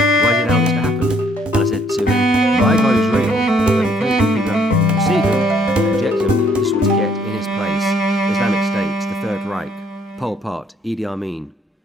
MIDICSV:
0, 0, Header, 1, 4, 480
1, 0, Start_track
1, 0, Tempo, 352113
1, 668, Time_signature, 12, 3, 24, 8
1, 15783, End_track
2, 0, Start_track
2, 0, Title_t, "Balafon"
2, 0, Program_c, 0, 12
2, 0, Note_on_c, 0, 62, 84
2, 425, Note_on_c, 0, 76, 66
2, 426, Note_off_c, 0, 62, 0
2, 665, Note_on_c, 0, 52, 92
2, 666, Note_on_c, 0, 71, 69
2, 907, Note_off_c, 0, 76, 0
2, 1140, Note_on_c, 0, 66, 65
2, 1147, Note_off_c, 0, 52, 0
2, 1385, Note_on_c, 0, 67, 84
2, 1388, Note_off_c, 0, 71, 0
2, 1605, Note_off_c, 0, 67, 0
2, 1622, Note_on_c, 0, 67, 67
2, 1861, Note_on_c, 0, 74, 59
2, 1865, Note_off_c, 0, 66, 0
2, 2071, Note_off_c, 0, 67, 0
2, 2087, Note_on_c, 0, 67, 64
2, 2088, Note_on_c, 0, 64, 85
2, 2566, Note_off_c, 0, 67, 0
2, 2579, Note_off_c, 0, 64, 0
2, 2583, Note_on_c, 0, 67, 82
2, 2585, Note_off_c, 0, 74, 0
2, 2819, Note_on_c, 0, 59, 86
2, 3303, Note_on_c, 0, 72, 63
2, 3304, Note_off_c, 0, 59, 0
2, 3306, Note_off_c, 0, 67, 0
2, 3539, Note_on_c, 0, 55, 92
2, 3540, Note_on_c, 0, 74, 71
2, 3786, Note_off_c, 0, 72, 0
2, 4024, Note_off_c, 0, 55, 0
2, 4026, Note_on_c, 0, 69, 59
2, 4264, Note_off_c, 0, 74, 0
2, 4270, Note_on_c, 0, 71, 81
2, 4490, Note_off_c, 0, 71, 0
2, 4506, Note_on_c, 0, 71, 68
2, 4747, Note_off_c, 0, 69, 0
2, 4757, Note_on_c, 0, 78, 62
2, 4974, Note_off_c, 0, 71, 0
2, 4991, Note_on_c, 0, 67, 90
2, 4991, Note_on_c, 0, 71, 66
2, 5447, Note_off_c, 0, 71, 0
2, 5463, Note_on_c, 0, 71, 70
2, 5470, Note_off_c, 0, 67, 0
2, 5472, Note_off_c, 0, 78, 0
2, 5705, Note_on_c, 0, 62, 92
2, 6178, Note_on_c, 0, 76, 67
2, 6185, Note_off_c, 0, 71, 0
2, 6186, Note_off_c, 0, 62, 0
2, 6415, Note_on_c, 0, 52, 93
2, 6662, Note_off_c, 0, 76, 0
2, 6779, Note_on_c, 0, 79, 77
2, 6895, Note_on_c, 0, 78, 76
2, 6901, Note_off_c, 0, 52, 0
2, 7006, Note_off_c, 0, 79, 0
2, 7014, Note_on_c, 0, 76, 71
2, 7124, Note_off_c, 0, 78, 0
2, 7136, Note_on_c, 0, 67, 81
2, 7137, Note_on_c, 0, 74, 72
2, 7243, Note_off_c, 0, 76, 0
2, 7260, Note_on_c, 0, 72, 70
2, 7361, Note_off_c, 0, 74, 0
2, 7377, Note_on_c, 0, 74, 68
2, 7486, Note_off_c, 0, 72, 0
2, 7499, Note_on_c, 0, 76, 75
2, 7592, Note_off_c, 0, 74, 0
2, 7608, Note_on_c, 0, 74, 58
2, 7621, Note_off_c, 0, 67, 0
2, 7726, Note_off_c, 0, 76, 0
2, 7738, Note_on_c, 0, 72, 78
2, 7839, Note_off_c, 0, 74, 0
2, 7851, Note_on_c, 0, 71, 67
2, 7855, Note_on_c, 0, 64, 86
2, 7959, Note_off_c, 0, 72, 0
2, 7975, Note_on_c, 0, 72, 65
2, 8075, Note_off_c, 0, 71, 0
2, 8091, Note_on_c, 0, 71, 71
2, 8203, Note_off_c, 0, 72, 0
2, 8211, Note_on_c, 0, 69, 81
2, 8321, Note_off_c, 0, 71, 0
2, 8335, Note_on_c, 0, 67, 81
2, 8340, Note_off_c, 0, 64, 0
2, 8441, Note_off_c, 0, 69, 0
2, 8458, Note_on_c, 0, 66, 75
2, 8563, Note_off_c, 0, 67, 0
2, 8584, Note_on_c, 0, 59, 91
2, 8586, Note_on_c, 0, 64, 70
2, 8685, Note_off_c, 0, 66, 0
2, 8705, Note_on_c, 0, 66, 68
2, 8809, Note_off_c, 0, 64, 0
2, 8828, Note_on_c, 0, 67, 67
2, 8928, Note_off_c, 0, 66, 0
2, 8944, Note_on_c, 0, 66, 77
2, 9050, Note_off_c, 0, 67, 0
2, 9064, Note_off_c, 0, 59, 0
2, 9064, Note_on_c, 0, 64, 64
2, 9168, Note_off_c, 0, 66, 0
2, 9180, Note_on_c, 0, 62, 69
2, 9287, Note_off_c, 0, 64, 0
2, 9295, Note_on_c, 0, 55, 77
2, 9350, Note_on_c, 0, 67, 79
2, 9405, Note_off_c, 0, 62, 0
2, 9405, Note_on_c, 0, 79, 80
2, 14017, Note_off_c, 0, 55, 0
2, 14071, Note_off_c, 0, 67, 0
2, 14127, Note_off_c, 0, 79, 0
2, 15783, End_track
3, 0, Start_track
3, 0, Title_t, "Cello"
3, 0, Program_c, 1, 42
3, 0, Note_on_c, 1, 62, 97
3, 642, Note_off_c, 1, 62, 0
3, 650, Note_on_c, 1, 59, 76
3, 1161, Note_off_c, 1, 59, 0
3, 2823, Note_on_c, 1, 59, 91
3, 3532, Note_on_c, 1, 57, 109
3, 3553, Note_off_c, 1, 59, 0
3, 4268, Note_on_c, 1, 55, 88
3, 4288, Note_off_c, 1, 57, 0
3, 4505, Note_on_c, 1, 59, 98
3, 4525, Note_off_c, 1, 55, 0
3, 4742, Note_on_c, 1, 57, 94
3, 4763, Note_off_c, 1, 59, 0
3, 5230, Note_on_c, 1, 55, 82
3, 5250, Note_off_c, 1, 57, 0
3, 5488, Note_on_c, 1, 59, 96
3, 5508, Note_off_c, 1, 55, 0
3, 5720, Note_on_c, 1, 57, 91
3, 5741, Note_off_c, 1, 59, 0
3, 5959, Note_on_c, 1, 55, 85
3, 5980, Note_off_c, 1, 57, 0
3, 6198, Note_on_c, 1, 57, 94
3, 6219, Note_off_c, 1, 55, 0
3, 6427, Note_on_c, 1, 55, 96
3, 6448, Note_off_c, 1, 57, 0
3, 8825, Note_off_c, 1, 55, 0
3, 9281, Note_on_c, 1, 55, 99
3, 13948, Note_off_c, 1, 55, 0
3, 15783, End_track
4, 0, Start_track
4, 0, Title_t, "Djembe"
4, 319, Note_on_c, 9, 62, 63
4, 319, Note_on_c, 9, 63, 60
4, 455, Note_off_c, 9, 62, 0
4, 455, Note_off_c, 9, 63, 0
4, 671, Note_on_c, 9, 62, 23
4, 671, Note_on_c, 9, 64, 72
4, 807, Note_off_c, 9, 62, 0
4, 807, Note_off_c, 9, 64, 0
4, 904, Note_on_c, 9, 62, 74
4, 1040, Note_off_c, 9, 62, 0
4, 1142, Note_on_c, 9, 62, 22
4, 1142, Note_on_c, 9, 63, 76
4, 1279, Note_off_c, 9, 62, 0
4, 1279, Note_off_c, 9, 63, 0
4, 1389, Note_on_c, 9, 64, 65
4, 1506, Note_on_c, 9, 62, 57
4, 1506, Note_on_c, 9, 63, 60
4, 1525, Note_off_c, 9, 64, 0
4, 1642, Note_off_c, 9, 62, 0
4, 1642, Note_off_c, 9, 63, 0
4, 1987, Note_on_c, 9, 63, 61
4, 2106, Note_on_c, 9, 62, 70
4, 2106, Note_on_c, 9, 64, 75
4, 2124, Note_off_c, 9, 63, 0
4, 2243, Note_off_c, 9, 62, 0
4, 2243, Note_off_c, 9, 64, 0
4, 2360, Note_on_c, 9, 63, 65
4, 2496, Note_off_c, 9, 63, 0
4, 2707, Note_on_c, 9, 62, 59
4, 2834, Note_on_c, 9, 63, 69
4, 2834, Note_on_c, 9, 64, 64
4, 2843, Note_off_c, 9, 62, 0
4, 2970, Note_off_c, 9, 63, 0
4, 2970, Note_off_c, 9, 64, 0
4, 3193, Note_on_c, 9, 62, 62
4, 3193, Note_on_c, 9, 63, 59
4, 3329, Note_off_c, 9, 62, 0
4, 3329, Note_off_c, 9, 63, 0
4, 3561, Note_on_c, 9, 62, 22
4, 3561, Note_on_c, 9, 64, 69
4, 3668, Note_on_c, 9, 63, 53
4, 3698, Note_off_c, 9, 62, 0
4, 3698, Note_off_c, 9, 64, 0
4, 3791, Note_on_c, 9, 62, 78
4, 3805, Note_off_c, 9, 63, 0
4, 3928, Note_off_c, 9, 62, 0
4, 4036, Note_on_c, 9, 62, 23
4, 4036, Note_on_c, 9, 63, 66
4, 4172, Note_off_c, 9, 62, 0
4, 4172, Note_off_c, 9, 63, 0
4, 4281, Note_on_c, 9, 64, 55
4, 4410, Note_on_c, 9, 62, 56
4, 4410, Note_on_c, 9, 63, 54
4, 4418, Note_off_c, 9, 64, 0
4, 4547, Note_off_c, 9, 62, 0
4, 4547, Note_off_c, 9, 63, 0
4, 4892, Note_on_c, 9, 63, 58
4, 5009, Note_on_c, 9, 62, 69
4, 5009, Note_on_c, 9, 64, 70
4, 5028, Note_off_c, 9, 63, 0
4, 5129, Note_off_c, 9, 62, 0
4, 5129, Note_on_c, 9, 62, 25
4, 5145, Note_off_c, 9, 64, 0
4, 5242, Note_on_c, 9, 63, 60
4, 5265, Note_off_c, 9, 62, 0
4, 5378, Note_off_c, 9, 63, 0
4, 5602, Note_on_c, 9, 62, 55
4, 5723, Note_on_c, 9, 63, 60
4, 5723, Note_on_c, 9, 64, 65
4, 5738, Note_off_c, 9, 62, 0
4, 5859, Note_off_c, 9, 63, 0
4, 5859, Note_off_c, 9, 64, 0
4, 6087, Note_on_c, 9, 62, 54
4, 6087, Note_on_c, 9, 63, 50
4, 6224, Note_off_c, 9, 62, 0
4, 6224, Note_off_c, 9, 63, 0
4, 6437, Note_on_c, 9, 62, 22
4, 6437, Note_on_c, 9, 64, 60
4, 6555, Note_on_c, 9, 63, 52
4, 6573, Note_off_c, 9, 62, 0
4, 6573, Note_off_c, 9, 64, 0
4, 6670, Note_on_c, 9, 62, 66
4, 6691, Note_off_c, 9, 63, 0
4, 6806, Note_off_c, 9, 62, 0
4, 6898, Note_on_c, 9, 63, 60
4, 7035, Note_off_c, 9, 63, 0
4, 7145, Note_on_c, 9, 62, 18
4, 7145, Note_on_c, 9, 64, 64
4, 7259, Note_off_c, 9, 62, 0
4, 7259, Note_on_c, 9, 62, 57
4, 7259, Note_on_c, 9, 63, 55
4, 7282, Note_off_c, 9, 64, 0
4, 7395, Note_off_c, 9, 62, 0
4, 7395, Note_off_c, 9, 63, 0
4, 7628, Note_on_c, 9, 62, 19
4, 7740, Note_on_c, 9, 63, 54
4, 7764, Note_off_c, 9, 62, 0
4, 7853, Note_on_c, 9, 62, 73
4, 7853, Note_on_c, 9, 64, 66
4, 7877, Note_off_c, 9, 63, 0
4, 7989, Note_off_c, 9, 62, 0
4, 7989, Note_off_c, 9, 64, 0
4, 8085, Note_on_c, 9, 63, 58
4, 8222, Note_off_c, 9, 63, 0
4, 8453, Note_on_c, 9, 62, 58
4, 8569, Note_on_c, 9, 63, 67
4, 8569, Note_on_c, 9, 64, 65
4, 8589, Note_off_c, 9, 62, 0
4, 8693, Note_on_c, 9, 62, 23
4, 8706, Note_off_c, 9, 63, 0
4, 8706, Note_off_c, 9, 64, 0
4, 8829, Note_off_c, 9, 62, 0
4, 8933, Note_on_c, 9, 62, 58
4, 8933, Note_on_c, 9, 63, 57
4, 9058, Note_off_c, 9, 62, 0
4, 9058, Note_on_c, 9, 62, 21
4, 9069, Note_off_c, 9, 63, 0
4, 9195, Note_off_c, 9, 62, 0
4, 9296, Note_on_c, 9, 64, 74
4, 9433, Note_off_c, 9, 64, 0
4, 15783, End_track
0, 0, End_of_file